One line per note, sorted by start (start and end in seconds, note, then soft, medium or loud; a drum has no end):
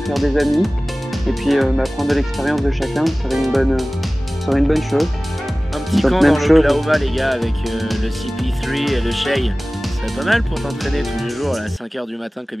0.00 0.99 A#3 medium
0.00 3.51 A#3 medium
0.00 0.99 D4 medium
0.00 0.99 F4 medium
0.00 3.51 F4 medium
0.00 0.99 A5 medium
0.00 3.51 A5 medium
0.05 0.13 G2 medium
0.05 muted clean electric guitar stroke soft
0.05 closed hi-hat medium
0.16 kick loud
0.16 snare loud
0.16 closed hi-hat medium
0.40 0.72 G2 medium
0.40 open hi-hat loud
0.54 closed hi-hat soft
0.64 kick loud
0.64 closed hi-hat medium
0.78 1.08 C3 medium
0.78 muted clean electric guitar stroke medium
0.88 1.08 F4 loud
0.88 1.08 A4 medium
0.88 1.08 C5 loud
0.88 open hi-hat loud
1.01 1.58 A#3 medium
1.01 1.59 D4 medium
1.01 1.59 F4 medium
1.01 1.59 A5 loud
1.01 closed hi-hat medium
1.13 kick loud
1.13 snare loud
1.13 closed hi-hat medium
1.26 1.34 G2 medium
1.26 1.56 F4 medium
1.26 1.56 A4 medium
1.26 1.56 A#4 medium
1.37 1.47 G2 medium
1.37 open hi-hat loud
1.51 1.61 G4 medium
1.51 closed hi-hat soft
1.60 2.92 A#3 medium
1.60 2.93 D4 medium
1.60 2.93 F4 medium
1.60 2.93 A5 medium
1.60 muted fingered electric bass stroke soft
1.60 kick loud
1.60 closed hi-hat medium
1.75 1.82 G2 medium
1.85 muted clean electric guitar stroke loud
1.85 open hi-hat loud
1.99 2.07 G2 medium
1.99 muted clean electric guitar stroke soft
1.99 open hi-hat medium
2.10 kick loud
2.10 snare loud
2.10 closed hi-hat medium
2.23 2.33 A#4 medium
2.34 2.65 G2 medium
2.34 open hi-hat loud
2.47 closed hi-hat soft
2.58 kick loud
2.58 closed hi-hat medium
2.71 3.02 C3 medium
2.71 muted clean electric guitar stroke medium
2.82 3.01 F4 loud
2.82 3.01 A4 loud
2.82 3.02 A#4 loud
2.82 open hi-hat loud
2.96 closed hi-hat soft
3.06 kick loud
3.06 snare loud
3.06 closed hi-hat medium
3.20 3.50 G1 loud
3.20 3.49 F4 medium
3.20 3.50 A4 medium
3.20 3.50 A#4 medium
3.30 3.52 A#3 medium
3.30 3.52 D4 medium
3.30 3.52 F4 medium
3.30 3.60 G4 medium
3.30 3.52 A4 medium
3.30 open hi-hat loud
3.44 closed hi-hat soft
3.54 4.86 A3 medium
3.54 4.86 C4 medium
3.54 4.86 D#4 medium
3.54 7.15 D#4 medium
3.54 4.87 G4 loud
3.54 7.14 A4 medium
3.54 7.14 G5 medium
3.54 kick loud
3.54 closed hi-hat medium
3.69 3.76 F2 loud
3.79 muted clean electric guitar stroke loud
3.79 open hi-hat loud
3.92 4.00 F2 medium
3.92 muted clean electric guitar stroke soft
3.92 closed hi-hat soft
4.03 kick loud
4.03 snare loud
4.03 closed hi-hat medium
4.28 4.59 F2 medium
4.28 open hi-hat loud
4.41 closed hi-hat soft
4.52 kick loud
4.52 closed hi-hat medium
4.65 4.95 A2 medium
4.65 muted clean electric guitar stroke medium
4.75 4.95 D#4 loud
4.75 4.95 G4 medium
4.75 4.95 A4 loud
4.75 open hi-hat loud
4.89 5.46 A3 medium
4.89 5.46 C4 medium
4.89 5.46 D#4 medium
4.89 5.47 G4 loud
4.89 closed hi-hat soft
5.00 kick loud
5.00 snare loud
5.00 closed hi-hat medium
5.13 5.21 F2 medium
5.13 5.43 D#4 medium
5.13 5.43 G4 medium
5.13 5.44 A4 loud
5.24 5.34 F2 medium
5.24 open hi-hat loud
5.38 5.48 G4 medium
5.38 closed hi-hat soft
5.48 6.80 A3 medium
5.48 6.80 C4 medium
5.48 6.80 G4 medium
5.48 muted fingered electric bass stroke soft
5.48 kick loud
5.48 closed hi-hat medium
5.62 5.70 F2 medium
5.72 muted clean electric guitar stroke loud
5.72 open hi-hat loud
5.86 5.94 F2 loud
5.86 muted clean electric guitar stroke soft
5.86 open hi-hat medium
5.97 kick loud
5.97 snare loud
5.97 closed hi-hat medium
6.21 6.53 F2 medium
6.21 open hi-hat loud
6.35 6.70 A4 medium
6.35 closed hi-hat soft
6.45 kick loud
6.45 closed hi-hat medium
6.59 6.89 A2 medium
6.59 muted clean electric guitar stroke medium
6.69 6.88 D#4 loud
6.69 6.89 G4 loud
6.69 6.89 A4 loud
6.69 open hi-hat loud
6.82 7.16 A3 medium
6.82 7.16 C4 medium
6.82 7.17 D#4 medium
6.82 7.17 G4 loud
6.82 closed hi-hat medium
6.94 kick loud
6.94 snare loud
6.94 closed hi-hat medium
7.07 7.15 F2 medium
7.07 7.17 D#4 medium
7.07 7.18 G4 medium
7.07 7.17 A4 medium
7.18 7.28 G2 medium
7.18 7.58 A#3 medium
7.18 11.25 A#3 medium
7.18 7.58 F4 medium
7.18 11.25 F4 medium
7.18 7.58 A4 medium
7.18 11.25 A5 medium
7.18 open hi-hat loud
7.32 closed hi-hat medium
7.41 8.73 A#3 medium
7.41 8.73 D4 medium
7.41 8.74 F4 medium
7.41 8.74 A4 medium
7.41 muted fingered electric bass stroke soft
7.41 kick loud
7.41 closed hi-hat medium
7.56 7.63 G2 medium
7.66 muted clean electric guitar stroke loud
7.66 open hi-hat loud
7.80 7.87 G2 medium
7.80 muted clean electric guitar stroke soft
7.80 closed hi-hat medium
7.90 kick loud
7.90 snare loud
7.90 closed hi-hat medium
8.15 8.46 G2 medium
8.15 open hi-hat loud
8.29 closed hi-hat medium
8.39 kick loud
8.39 closed hi-hat medium
8.52 8.82 C3 medium
8.52 muted clean electric guitar stroke medium
8.63 8.82 A#3 loud
8.63 8.82 F4 loud
8.63 8.82 A4 loud
8.63 open hi-hat loud
8.76 9.33 A#3 medium
8.76 9.33 D4 medium
8.76 9.33 F4 medium
8.76 9.34 A4 loud
8.76 closed hi-hat medium
8.87 kick loud
8.87 snare loud
8.87 closed hi-hat medium
9.00 9.08 G2 medium
9.00 9.30 A#3 medium
9.00 9.30 F4 medium
9.00 9.31 A4 loud
9.11 9.21 G2 medium
9.11 open hi-hat loud
9.25 9.35 G4 medium
9.25 closed hi-hat medium
9.35 10.67 A#3 medium
9.35 10.67 D4 medium
9.35 10.67 F4 medium
9.35 10.68 A5 medium
9.35 muted fingered electric bass stroke soft
9.35 kick loud
9.35 closed hi-hat medium
9.49 9.57 G2 loud
9.59 muted clean electric guitar stroke loud
9.59 open hi-hat loud
9.73 9.81 G2 loud
9.73 muted clean electric guitar stroke soft
9.73 open hi-hat medium
9.84 kick loud
9.84 snare loud
9.84 closed hi-hat medium
9.98 10.08 A#4 medium
10.08 10.40 G2 medium
10.08 open hi-hat loud
10.22 closed hi-hat medium
10.32 kick loud
10.32 closed hi-hat medium
10.46 10.76 C3 medium
10.46 muted clean electric guitar stroke medium
10.56 10.75 A#3 loud
10.56 10.76 F4 loud
10.56 10.76 A4 loud
10.56 10.79 A5 medium
10.56 open hi-hat loud
10.69 11.26 A#3 medium
10.69 11.26 D4 medium
10.69 11.27 F4 medium
10.69 11.27 A4 loud
10.69 closed hi-hat medium
10.81 10.91 G2 loud
10.81 11.03 G5 medium
10.81 kick loud
10.81 snare loud
10.81 closed hi-hat medium
10.94 11.24 A#3 medium
10.94 11.24 F4 medium
10.94 11.24 A4 medium
11.05 11.15 G1 loud
11.05 11.29 G4 medium
11.05 11.28 D5 medium
11.05 open hi-hat loud
11.19 11.26 C3 medium
11.19 closed hi-hat medium
11.28 11.76 C4 medium
11.28 11.76 D#4 medium
11.28 11.76 G4 medium
11.28 11.76 A4 medium
11.28 11.76 G5 medium
11.28 muted fingered electric bass stroke soft
11.28 crash medium
11.28 shaker soft
11.43 11.50 F2 medium
11.43 shaker soft
11.53 11.72 A3 loud
11.53 11.72 D#4 medium
11.53 11.73 G4 loud
11.53 shaker medium
11.67 11.74 F2 medium
11.67 shaker soft